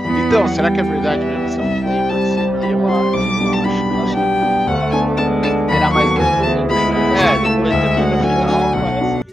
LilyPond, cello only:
\new Staff \with { instrumentName = "Cello" } { \clef bass \time 3/4 \key g \major \tempo 4 = 117 b8. fis16 g4 e4 | g2.~ | g2. | \key d \lydian a4 gis4 fis4 |
e4 gis4 a4 | gis4 fis4 fis4 | }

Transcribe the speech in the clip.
Então, será que é verdade mesmo essa fita aí, mano? Sei não. Eu, a- eu acho que eu acho que não vai rolar, não. Tem que esperar mais dois domingos, Chico. É. É, depois, depois da final. Hoje parece que.